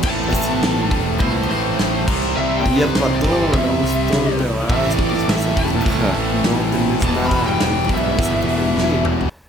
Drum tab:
CC |x-------------x-|----------------|----------------|----------------|
HH |--o-o-o-o-o-o---|--o-o-o-o-o-o-o-|o-o-o-o-o-o-o-o-|o-o-o-o-o-o-----|
SD |---oo-------o---|---oo-------o---|---oo-------o---|---oo-------o---|
T2 |----------------|----------------|----------------|--------------o-|
FT |----------------|----------------|----------------|---------------o|
BD |o-o---o-o-----o-|--o---o-o-------|o-o---o-o-------|o-o---o-o-------|